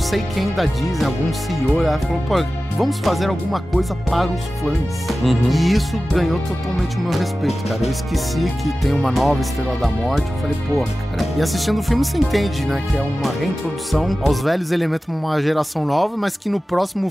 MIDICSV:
0, 0, Header, 1, 6, 480
1, 0, Start_track
1, 0, Tempo, 679502
1, 1437, Time_signature, 6, 3, 24, 8
1, 10181, End_track
2, 0, Start_track
2, 0, Title_t, "Tonewheel organ"
2, 0, Program_c, 0, 16
2, 0, Note_on_c, 0, 68, 53
2, 0, Note_on_c, 0, 75, 47
2, 0, Note_on_c, 0, 77, 46
2, 0, Note_on_c, 0, 84, 61
2, 1416, Note_off_c, 0, 75, 0
2, 2841, Note_off_c, 0, 84, 0
2, 2843, Note_off_c, 0, 68, 0
2, 2882, Note_on_c, 0, 82, 54
2, 2883, Note_on_c, 0, 68, 55
2, 4281, Note_off_c, 0, 77, 0
2, 4304, Note_off_c, 0, 82, 0
2, 4305, Note_off_c, 0, 68, 0
2, 4320, Note_on_c, 0, 79, 52
2, 4320, Note_on_c, 0, 87, 58
2, 4322, Note_on_c, 0, 70, 52
2, 4323, Note_on_c, 0, 85, 50
2, 5745, Note_off_c, 0, 85, 0
2, 5758, Note_on_c, 0, 84, 50
2, 6456, Note_off_c, 0, 87, 0
2, 6474, Note_on_c, 0, 88, 65
2, 7169, Note_off_c, 0, 79, 0
2, 7170, Note_off_c, 0, 70, 0
2, 7182, Note_off_c, 0, 84, 0
2, 7187, Note_off_c, 0, 88, 0
2, 7203, Note_on_c, 0, 68, 57
2, 7205, Note_on_c, 0, 77, 48
2, 7206, Note_on_c, 0, 87, 66
2, 7207, Note_on_c, 0, 84, 47
2, 7914, Note_off_c, 0, 84, 0
2, 8626, Note_off_c, 0, 77, 0
2, 8634, Note_on_c, 0, 75, 54
2, 8637, Note_on_c, 0, 84, 49
2, 9339, Note_off_c, 0, 68, 0
2, 9348, Note_off_c, 0, 75, 0
2, 9350, Note_off_c, 0, 84, 0
2, 9353, Note_on_c, 0, 79, 59
2, 9356, Note_on_c, 0, 70, 63
2, 10070, Note_off_c, 0, 70, 0
2, 10073, Note_on_c, 0, 56, 52
2, 10076, Note_on_c, 0, 84, 53
2, 10181, Note_off_c, 0, 56, 0
2, 10181, Note_off_c, 0, 79, 0
2, 10181, Note_off_c, 0, 84, 0
2, 10181, Note_off_c, 0, 87, 0
2, 10181, End_track
3, 0, Start_track
3, 0, Title_t, "Grand piano"
3, 0, Program_c, 1, 0
3, 0, Control_c, 1, 64, 127
3, 0, Note_on_c, 1, 63, 62
3, 0, Note_on_c, 1, 65, 63
3, 0, Note_on_c, 1, 73, 44
3, 0, Note_on_c, 1, 82, 51
3, 5, Control_c, 1, 64, 0
3, 6, Note_on_c, 1, 68, 66
3, 8, Note_on_c, 1, 72, 55
3, 11, Note_on_c, 1, 77, 67
3, 105, Note_off_c, 1, 82, 0
3, 107, Note_off_c, 1, 73, 0
3, 126, Control_c, 1, 64, 127
3, 636, Note_off_c, 1, 63, 0
3, 639, Note_off_c, 1, 65, 0
3, 642, Note_off_c, 1, 68, 0
3, 643, Note_off_c, 1, 72, 0
3, 644, Note_off_c, 1, 77, 0
3, 708, Note_on_c, 1, 63, 59
3, 710, Note_on_c, 1, 65, 55
3, 714, Note_on_c, 1, 68, 58
3, 719, Note_on_c, 1, 72, 51
3, 722, Note_on_c, 1, 79, 62
3, 1353, Note_off_c, 1, 63, 0
3, 1354, Note_off_c, 1, 65, 0
3, 1356, Note_off_c, 1, 68, 0
3, 1358, Note_off_c, 1, 72, 0
3, 1360, Note_off_c, 1, 79, 0
3, 1422, Note_on_c, 1, 60, 67
3, 1427, Note_on_c, 1, 49, 52
3, 1428, Note_on_c, 1, 65, 60
3, 1430, Note_on_c, 1, 68, 58
3, 1433, Note_on_c, 1, 72, 64
3, 1438, Note_on_c, 1, 77, 80
3, 1446, Control_c, 1, 64, 0
3, 1564, Control_c, 1, 64, 127
3, 2070, Note_off_c, 1, 60, 0
3, 2073, Note_off_c, 1, 65, 0
3, 2074, Note_off_c, 1, 68, 0
3, 2075, Note_off_c, 1, 72, 0
3, 2078, Note_off_c, 1, 77, 0
3, 2123, Note_off_c, 1, 49, 0
3, 2141, Note_on_c, 1, 49, 70
3, 2147, Note_on_c, 1, 65, 64
3, 2152, Note_on_c, 1, 72, 68
3, 2153, Note_on_c, 1, 68, 69
3, 2156, Note_on_c, 1, 80, 81
3, 2789, Note_off_c, 1, 49, 0
3, 2792, Note_off_c, 1, 65, 0
3, 2794, Note_off_c, 1, 72, 0
3, 2795, Note_off_c, 1, 68, 0
3, 2796, Note_off_c, 1, 80, 0
3, 2867, Note_on_c, 1, 61, 68
3, 2872, Note_on_c, 1, 65, 64
3, 2874, Note_on_c, 1, 68, 62
3, 2875, Note_on_c, 1, 46, 58
3, 2877, Note_on_c, 1, 70, 66
3, 2877, Note_on_c, 1, 77, 76
3, 2886, Control_c, 1, 64, 0
3, 2998, Control_c, 1, 64, 127
3, 3512, Note_off_c, 1, 61, 0
3, 3514, Note_off_c, 1, 65, 0
3, 3515, Note_off_c, 1, 68, 0
3, 3517, Note_off_c, 1, 70, 0
3, 3517, Note_off_c, 1, 77, 0
3, 3567, Note_off_c, 1, 46, 0
3, 3592, Note_on_c, 1, 61, 54
3, 3595, Note_on_c, 1, 65, 58
3, 3599, Note_on_c, 1, 68, 58
3, 3599, Note_on_c, 1, 70, 52
3, 3603, Note_on_c, 1, 80, 67
3, 4234, Note_off_c, 1, 61, 0
3, 4236, Note_off_c, 1, 65, 0
3, 4237, Note_off_c, 1, 68, 0
3, 4238, Note_off_c, 1, 70, 0
3, 4240, Note_off_c, 1, 80, 0
3, 4312, Note_on_c, 1, 61, 63
3, 4314, Note_on_c, 1, 63, 62
3, 4318, Note_on_c, 1, 51, 54
3, 4322, Note_on_c, 1, 67, 57
3, 4322, Note_on_c, 1, 70, 63
3, 4326, Control_c, 1, 64, 0
3, 4326, Note_on_c, 1, 75, 71
3, 4468, Control_c, 1, 64, 127
3, 4954, Note_off_c, 1, 61, 0
3, 4955, Note_off_c, 1, 63, 0
3, 4959, Note_off_c, 1, 67, 0
3, 4959, Note_off_c, 1, 70, 0
3, 4961, Note_off_c, 1, 75, 0
3, 5008, Note_off_c, 1, 51, 0
3, 5033, Note_on_c, 1, 63, 68
3, 5035, Note_on_c, 1, 61, 71
3, 5041, Note_on_c, 1, 67, 64
3, 5044, Note_on_c, 1, 70, 62
3, 5044, Note_on_c, 1, 75, 61
3, 5085, Note_off_c, 1, 75, 0
3, 5089, Note_on_c, 1, 77, 76
3, 5277, Note_on_c, 1, 82, 59
3, 5499, Note_off_c, 1, 82, 0
3, 5516, Note_on_c, 1, 75, 66
3, 5675, Note_off_c, 1, 61, 0
3, 5675, Note_off_c, 1, 63, 0
3, 5678, Note_off_c, 1, 67, 0
3, 5680, Note_off_c, 1, 70, 0
3, 5702, Note_off_c, 1, 77, 0
3, 5739, Note_off_c, 1, 75, 0
3, 5753, Note_on_c, 1, 60, 65
3, 5757, Note_on_c, 1, 63, 65
3, 5759, Note_on_c, 1, 48, 54
3, 5762, Note_on_c, 1, 79, 58
3, 5764, Control_c, 1, 64, 0
3, 5764, Note_on_c, 1, 70, 60
3, 5768, Note_on_c, 1, 75, 74
3, 5892, Control_c, 1, 64, 127
3, 6394, Note_off_c, 1, 60, 0
3, 6397, Note_off_c, 1, 63, 0
3, 6399, Note_off_c, 1, 79, 0
3, 6400, Note_off_c, 1, 70, 0
3, 6402, Note_off_c, 1, 75, 0
3, 6449, Note_off_c, 1, 48, 0
3, 6469, Note_on_c, 1, 60, 60
3, 6470, Note_on_c, 1, 64, 57
3, 6472, Note_on_c, 1, 67, 57
3, 6473, Note_on_c, 1, 48, 55
3, 6478, Note_on_c, 1, 70, 53
3, 6478, Note_on_c, 1, 76, 66
3, 6484, Control_c, 1, 64, 0
3, 6611, Control_c, 1, 64, 127
3, 7112, Note_off_c, 1, 60, 0
3, 7113, Note_off_c, 1, 64, 0
3, 7114, Note_off_c, 1, 67, 0
3, 7117, Note_off_c, 1, 70, 0
3, 7117, Note_off_c, 1, 76, 0
3, 7166, Note_off_c, 1, 48, 0
3, 7187, Note_on_c, 1, 60, 72
3, 7190, Note_on_c, 1, 63, 64
3, 7191, Note_on_c, 1, 65, 62
3, 7199, Note_on_c, 1, 68, 66
3, 7200, Note_on_c, 1, 75, 75
3, 7205, Control_c, 1, 64, 0
3, 7316, Control_c, 1, 64, 127
3, 7831, Note_off_c, 1, 60, 0
3, 7833, Note_off_c, 1, 63, 0
3, 7834, Note_off_c, 1, 65, 0
3, 7838, Note_off_c, 1, 68, 0
3, 7838, Note_off_c, 1, 75, 0
3, 7904, Note_on_c, 1, 58, 74
3, 7908, Note_on_c, 1, 63, 66
3, 7911, Note_on_c, 1, 49, 73
3, 7912, Note_on_c, 1, 65, 67
3, 7915, Note_on_c, 1, 68, 66
3, 7918, Note_on_c, 1, 75, 79
3, 7924, Control_c, 1, 64, 0
3, 8049, Control_c, 1, 64, 127
3, 8150, Note_on_c, 1, 77, 70
3, 8376, Note_off_c, 1, 77, 0
3, 8394, Note_on_c, 1, 82, 65
3, 8550, Note_off_c, 1, 58, 0
3, 8552, Note_off_c, 1, 63, 0
3, 8554, Note_off_c, 1, 65, 0
3, 8556, Note_off_c, 1, 68, 0
3, 8557, Note_off_c, 1, 75, 0
3, 8605, Note_off_c, 1, 49, 0
3, 8618, Note_off_c, 1, 82, 0
3, 8628, Note_on_c, 1, 63, 69
3, 8633, Note_on_c, 1, 51, 56
3, 8636, Note_on_c, 1, 68, 71
3, 8642, Note_on_c, 1, 72, 81
3, 8646, Control_c, 1, 64, 0
3, 8761, Control_c, 1, 64, 127
3, 9273, Note_off_c, 1, 63, 0
3, 9277, Note_off_c, 1, 68, 0
3, 9280, Note_off_c, 1, 72, 0
3, 9327, Note_off_c, 1, 51, 0
3, 9353, Note_on_c, 1, 58, 61
3, 9356, Note_on_c, 1, 51, 60
3, 9357, Note_on_c, 1, 61, 58
3, 9359, Note_on_c, 1, 63, 62
3, 9362, Note_on_c, 1, 67, 57
3, 9364, Control_c, 1, 64, 0
3, 9366, Note_on_c, 1, 73, 68
3, 9496, Control_c, 1, 64, 127
3, 9996, Note_off_c, 1, 58, 0
3, 9998, Note_off_c, 1, 61, 0
3, 9999, Note_off_c, 1, 63, 0
3, 10001, Note_off_c, 1, 67, 0
3, 10002, Note_off_c, 1, 73, 0
3, 10049, Note_off_c, 1, 51, 0
3, 10068, Note_on_c, 1, 60, 64
3, 10070, Note_on_c, 1, 56, 73
3, 10074, Note_on_c, 1, 44, 55
3, 10075, Note_on_c, 1, 63, 67
3, 10076, Note_on_c, 1, 67, 60
3, 10081, Note_on_c, 1, 71, 63
3, 10087, Control_c, 1, 64, 0
3, 10125, Note_off_c, 1, 71, 0
3, 10127, Note_on_c, 1, 72, 87
3, 10181, Note_off_c, 1, 44, 0
3, 10181, Note_off_c, 1, 56, 0
3, 10181, Note_off_c, 1, 60, 0
3, 10181, Note_off_c, 1, 63, 0
3, 10181, Note_off_c, 1, 67, 0
3, 10181, Note_off_c, 1, 72, 0
3, 10181, End_track
4, 0, Start_track
4, 0, Title_t, "String section"
4, 0, Program_c, 2, 48
4, 7, Note_on_c, 2, 65, 77
4, 9, Note_on_c, 2, 56, 65
4, 11, Note_on_c, 2, 60, 63
4, 225, Note_off_c, 2, 65, 0
4, 246, Note_on_c, 2, 68, 88
4, 482, Note_off_c, 2, 68, 0
4, 489, Note_on_c, 2, 70, 87
4, 695, Note_off_c, 2, 56, 0
4, 696, Note_off_c, 2, 60, 0
4, 721, Note_on_c, 2, 68, 88
4, 723, Note_off_c, 2, 70, 0
4, 725, Note_on_c, 2, 60, 64
4, 729, Note_on_c, 2, 63, 63
4, 1413, Note_off_c, 2, 60, 0
4, 1414, Note_off_c, 2, 63, 0
4, 1438, Note_on_c, 2, 65, 82
4, 1439, Note_off_c, 2, 68, 0
4, 1441, Note_on_c, 2, 60, 65
4, 1444, Note_on_c, 2, 56, 62
4, 2370, Note_off_c, 2, 60, 0
4, 2372, Note_off_c, 2, 56, 0
4, 2397, Note_off_c, 2, 65, 0
4, 2882, Note_on_c, 2, 56, 69
4, 2886, Note_on_c, 2, 61, 63
4, 2898, Note_on_c, 2, 65, 96
4, 3111, Note_off_c, 2, 65, 0
4, 3133, Note_on_c, 2, 68, 88
4, 3365, Note_off_c, 2, 68, 0
4, 3372, Note_on_c, 2, 70, 99
4, 3570, Note_off_c, 2, 56, 0
4, 3573, Note_off_c, 2, 61, 0
4, 3604, Note_off_c, 2, 70, 0
4, 3610, Note_on_c, 2, 65, 68
4, 3613, Note_on_c, 2, 61, 68
4, 3615, Note_on_c, 2, 68, 93
4, 4294, Note_off_c, 2, 65, 0
4, 4296, Note_off_c, 2, 61, 0
4, 4325, Note_off_c, 2, 68, 0
4, 4326, Note_on_c, 2, 58, 61
4, 4330, Note_on_c, 2, 67, 84
4, 4331, Note_on_c, 2, 61, 64
4, 5252, Note_off_c, 2, 58, 0
4, 5254, Note_off_c, 2, 67, 0
4, 5255, Note_off_c, 2, 61, 0
4, 5774, Note_on_c, 2, 58, 65
4, 5777, Note_on_c, 2, 65, 88
4, 5990, Note_off_c, 2, 65, 0
4, 6006, Note_on_c, 2, 68, 92
4, 6240, Note_off_c, 2, 68, 0
4, 6245, Note_on_c, 2, 70, 90
4, 6456, Note_off_c, 2, 58, 0
4, 6480, Note_off_c, 2, 70, 0
4, 6485, Note_on_c, 2, 58, 65
4, 6485, Note_on_c, 2, 64, 70
4, 6491, Note_on_c, 2, 67, 88
4, 7172, Note_off_c, 2, 58, 0
4, 7172, Note_off_c, 2, 64, 0
4, 7203, Note_off_c, 2, 67, 0
4, 7203, Note_on_c, 2, 56, 64
4, 7203, Note_on_c, 2, 60, 64
4, 7206, Note_on_c, 2, 63, 82
4, 8131, Note_off_c, 2, 56, 0
4, 8131, Note_off_c, 2, 60, 0
4, 8161, Note_off_c, 2, 63, 0
4, 8642, Note_on_c, 2, 65, 81
4, 8645, Note_on_c, 2, 60, 54
4, 8646, Note_on_c, 2, 56, 59
4, 8862, Note_off_c, 2, 65, 0
4, 8866, Note_on_c, 2, 68, 98
4, 8869, Note_off_c, 2, 60, 0
4, 8873, Note_on_c, 2, 63, 64
4, 8878, Note_on_c, 2, 60, 68
4, 9327, Note_off_c, 2, 63, 0
4, 9329, Note_off_c, 2, 60, 0
4, 9333, Note_off_c, 2, 56, 0
4, 9346, Note_on_c, 2, 70, 91
4, 9351, Note_off_c, 2, 68, 0
4, 9361, Note_on_c, 2, 61, 68
4, 9364, Note_on_c, 2, 67, 73
4, 9832, Note_off_c, 2, 70, 0
4, 10051, Note_off_c, 2, 61, 0
4, 10053, Note_off_c, 2, 67, 0
4, 10088, Note_on_c, 2, 72, 121
4, 10091, Note_on_c, 2, 67, 87
4, 10093, Note_on_c, 2, 63, 84
4, 10181, Note_off_c, 2, 63, 0
4, 10181, Note_off_c, 2, 67, 0
4, 10181, Note_off_c, 2, 72, 0
4, 10181, End_track
5, 0, Start_track
5, 0, Title_t, "Fingered electric bass"
5, 0, Program_c, 3, 33
5, 0, Note_on_c, 3, 29, 81
5, 447, Note_off_c, 3, 29, 0
5, 470, Note_on_c, 3, 36, 73
5, 707, Note_on_c, 3, 32, 74
5, 718, Note_off_c, 3, 36, 0
5, 1164, Note_off_c, 3, 32, 0
5, 1195, Note_on_c, 3, 36, 84
5, 1416, Note_off_c, 3, 36, 0
5, 1431, Note_on_c, 3, 37, 83
5, 1886, Note_off_c, 3, 37, 0
5, 1910, Note_on_c, 3, 44, 92
5, 2134, Note_off_c, 3, 44, 0
5, 2153, Note_on_c, 3, 41, 78
5, 2606, Note_off_c, 3, 41, 0
5, 2634, Note_on_c, 3, 33, 69
5, 2856, Note_off_c, 3, 33, 0
5, 2874, Note_on_c, 3, 34, 84
5, 3327, Note_off_c, 3, 34, 0
5, 3353, Note_on_c, 3, 41, 84
5, 3575, Note_off_c, 3, 41, 0
5, 3598, Note_on_c, 3, 37, 81
5, 4048, Note_off_c, 3, 37, 0
5, 4075, Note_on_c, 3, 38, 73
5, 4296, Note_off_c, 3, 38, 0
5, 4314, Note_on_c, 3, 39, 93
5, 4766, Note_off_c, 3, 39, 0
5, 4796, Note_on_c, 3, 46, 88
5, 5016, Note_off_c, 3, 46, 0
5, 5036, Note_on_c, 3, 43, 77
5, 5487, Note_off_c, 3, 43, 0
5, 5510, Note_on_c, 3, 35, 74
5, 5733, Note_off_c, 3, 35, 0
5, 5754, Note_on_c, 3, 36, 84
5, 6233, Note_off_c, 3, 36, 0
5, 6233, Note_on_c, 3, 43, 77
5, 6455, Note_off_c, 3, 43, 0
5, 6466, Note_on_c, 3, 36, 91
5, 6922, Note_off_c, 3, 36, 0
5, 6950, Note_on_c, 3, 28, 81
5, 7173, Note_off_c, 3, 28, 0
5, 7192, Note_on_c, 3, 29, 92
5, 7645, Note_off_c, 3, 29, 0
5, 7673, Note_on_c, 3, 32, 74
5, 7895, Note_off_c, 3, 32, 0
5, 7909, Note_on_c, 3, 39, 101
5, 8364, Note_off_c, 3, 39, 0
5, 8392, Note_on_c, 3, 38, 86
5, 8614, Note_off_c, 3, 38, 0
5, 8631, Note_on_c, 3, 39, 105
5, 9112, Note_off_c, 3, 39, 0
5, 9112, Note_on_c, 3, 44, 84
5, 9345, Note_off_c, 3, 44, 0
5, 9345, Note_on_c, 3, 39, 92
5, 9803, Note_off_c, 3, 39, 0
5, 9832, Note_on_c, 3, 31, 88
5, 10055, Note_off_c, 3, 31, 0
5, 10073, Note_on_c, 3, 32, 91
5, 10181, Note_off_c, 3, 32, 0
5, 10181, End_track
6, 0, Start_track
6, 0, Title_t, "Drums"
6, 235, Note_on_c, 9, 42, 53
6, 305, Note_off_c, 9, 42, 0
6, 471, Note_on_c, 9, 36, 71
6, 471, Note_on_c, 9, 42, 49
6, 541, Note_off_c, 9, 36, 0
6, 541, Note_off_c, 9, 42, 0
6, 708, Note_on_c, 9, 42, 63
6, 715, Note_on_c, 9, 38, 98
6, 715, Note_on_c, 9, 39, 87
6, 779, Note_off_c, 9, 42, 0
6, 786, Note_off_c, 9, 38, 0
6, 786, Note_off_c, 9, 39, 0
6, 949, Note_on_c, 9, 42, 45
6, 1020, Note_off_c, 9, 42, 0
6, 1187, Note_on_c, 9, 42, 51
6, 1192, Note_on_c, 9, 36, 74
6, 1257, Note_off_c, 9, 42, 0
6, 1263, Note_off_c, 9, 36, 0
6, 1428, Note_on_c, 9, 42, 80
6, 1432, Note_on_c, 9, 36, 101
6, 1498, Note_off_c, 9, 42, 0
6, 1503, Note_off_c, 9, 36, 0
6, 1673, Note_on_c, 9, 42, 50
6, 1744, Note_off_c, 9, 42, 0
6, 1915, Note_on_c, 9, 42, 46
6, 1986, Note_off_c, 9, 42, 0
6, 2154, Note_on_c, 9, 39, 91
6, 2155, Note_on_c, 9, 42, 62
6, 2162, Note_on_c, 9, 38, 99
6, 2224, Note_off_c, 9, 39, 0
6, 2225, Note_off_c, 9, 42, 0
6, 2232, Note_off_c, 9, 38, 0
6, 2397, Note_on_c, 9, 42, 45
6, 2467, Note_off_c, 9, 42, 0
6, 2636, Note_on_c, 9, 36, 77
6, 2637, Note_on_c, 9, 42, 50
6, 2707, Note_off_c, 9, 36, 0
6, 2708, Note_off_c, 9, 42, 0
6, 2876, Note_on_c, 9, 36, 101
6, 2877, Note_on_c, 9, 42, 89
6, 2946, Note_off_c, 9, 36, 0
6, 2948, Note_off_c, 9, 42, 0
6, 3117, Note_on_c, 9, 42, 50
6, 3188, Note_off_c, 9, 42, 0
6, 3355, Note_on_c, 9, 36, 71
6, 3356, Note_on_c, 9, 42, 50
6, 3425, Note_off_c, 9, 36, 0
6, 3427, Note_off_c, 9, 42, 0
6, 3592, Note_on_c, 9, 42, 55
6, 3599, Note_on_c, 9, 38, 96
6, 3599, Note_on_c, 9, 39, 92
6, 3663, Note_off_c, 9, 42, 0
6, 3669, Note_off_c, 9, 39, 0
6, 3670, Note_off_c, 9, 38, 0
6, 3836, Note_on_c, 9, 42, 47
6, 3907, Note_off_c, 9, 42, 0
6, 4073, Note_on_c, 9, 42, 48
6, 4075, Note_on_c, 9, 36, 78
6, 4143, Note_off_c, 9, 42, 0
6, 4146, Note_off_c, 9, 36, 0
6, 4311, Note_on_c, 9, 42, 82
6, 4315, Note_on_c, 9, 36, 109
6, 4382, Note_off_c, 9, 42, 0
6, 4386, Note_off_c, 9, 36, 0
6, 4558, Note_on_c, 9, 42, 53
6, 4629, Note_off_c, 9, 42, 0
6, 4795, Note_on_c, 9, 36, 74
6, 4796, Note_on_c, 9, 42, 49
6, 4806, Note_on_c, 9, 38, 33
6, 4866, Note_off_c, 9, 36, 0
6, 4867, Note_off_c, 9, 42, 0
6, 4877, Note_off_c, 9, 38, 0
6, 5038, Note_on_c, 9, 39, 86
6, 5047, Note_on_c, 9, 38, 45
6, 5109, Note_off_c, 9, 39, 0
6, 5118, Note_off_c, 9, 38, 0
6, 5284, Note_on_c, 9, 38, 72
6, 5354, Note_off_c, 9, 38, 0
6, 5403, Note_on_c, 9, 38, 66
6, 5473, Note_off_c, 9, 38, 0
6, 5525, Note_on_c, 9, 38, 81
6, 5596, Note_off_c, 9, 38, 0
6, 5754, Note_on_c, 9, 42, 82
6, 5755, Note_on_c, 9, 36, 111
6, 5824, Note_off_c, 9, 42, 0
6, 5825, Note_off_c, 9, 36, 0
6, 5997, Note_on_c, 9, 42, 53
6, 6067, Note_off_c, 9, 42, 0
6, 6233, Note_on_c, 9, 36, 75
6, 6235, Note_on_c, 9, 42, 52
6, 6304, Note_off_c, 9, 36, 0
6, 6306, Note_off_c, 9, 42, 0
6, 6472, Note_on_c, 9, 42, 60
6, 6477, Note_on_c, 9, 39, 94
6, 6479, Note_on_c, 9, 38, 91
6, 6543, Note_off_c, 9, 42, 0
6, 6547, Note_off_c, 9, 39, 0
6, 6550, Note_off_c, 9, 38, 0
6, 6712, Note_on_c, 9, 42, 47
6, 6782, Note_off_c, 9, 42, 0
6, 6950, Note_on_c, 9, 42, 48
6, 6952, Note_on_c, 9, 36, 84
6, 7021, Note_off_c, 9, 42, 0
6, 7023, Note_off_c, 9, 36, 0
6, 7187, Note_on_c, 9, 42, 84
6, 7191, Note_on_c, 9, 36, 116
6, 7257, Note_off_c, 9, 42, 0
6, 7262, Note_off_c, 9, 36, 0
6, 7435, Note_on_c, 9, 42, 51
6, 7505, Note_off_c, 9, 42, 0
6, 7671, Note_on_c, 9, 42, 53
6, 7682, Note_on_c, 9, 38, 34
6, 7742, Note_off_c, 9, 42, 0
6, 7752, Note_off_c, 9, 38, 0
6, 7910, Note_on_c, 9, 39, 86
6, 7911, Note_on_c, 9, 42, 57
6, 7918, Note_on_c, 9, 38, 103
6, 7981, Note_off_c, 9, 39, 0
6, 7981, Note_off_c, 9, 42, 0
6, 7989, Note_off_c, 9, 38, 0
6, 8151, Note_on_c, 9, 42, 51
6, 8222, Note_off_c, 9, 42, 0
6, 8391, Note_on_c, 9, 42, 53
6, 8392, Note_on_c, 9, 36, 77
6, 8462, Note_off_c, 9, 42, 0
6, 8463, Note_off_c, 9, 36, 0
6, 8632, Note_on_c, 9, 36, 117
6, 8632, Note_on_c, 9, 42, 85
6, 8703, Note_off_c, 9, 36, 0
6, 8703, Note_off_c, 9, 42, 0
6, 8871, Note_on_c, 9, 42, 54
6, 8942, Note_off_c, 9, 42, 0
6, 9112, Note_on_c, 9, 36, 80
6, 9112, Note_on_c, 9, 42, 53
6, 9183, Note_off_c, 9, 36, 0
6, 9183, Note_off_c, 9, 42, 0
6, 9350, Note_on_c, 9, 42, 62
6, 9357, Note_on_c, 9, 38, 94
6, 9361, Note_on_c, 9, 39, 97
6, 9421, Note_off_c, 9, 42, 0
6, 9428, Note_off_c, 9, 38, 0
6, 9432, Note_off_c, 9, 39, 0
6, 9591, Note_on_c, 9, 42, 49
6, 9661, Note_off_c, 9, 42, 0
6, 9832, Note_on_c, 9, 42, 53
6, 9836, Note_on_c, 9, 36, 80
6, 9902, Note_off_c, 9, 42, 0
6, 9906, Note_off_c, 9, 36, 0
6, 10073, Note_on_c, 9, 42, 90
6, 10076, Note_on_c, 9, 36, 116
6, 10143, Note_off_c, 9, 42, 0
6, 10146, Note_off_c, 9, 36, 0
6, 10181, End_track
0, 0, End_of_file